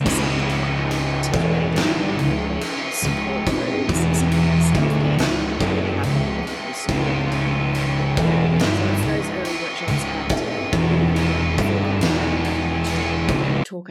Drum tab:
CC |x-x-x-x-x-x-x-x-|x-x-x-x-x-x-x-x-|x-x-x-x-x-x-x-x-|x-x-x-x-x-x-x-x-|
SD |--------o-------|---o----o-------|--------o-------|--------o-------|
BD |o-----o---------|o-o---o---o-----|o-----o---------|o-o---o-------o-|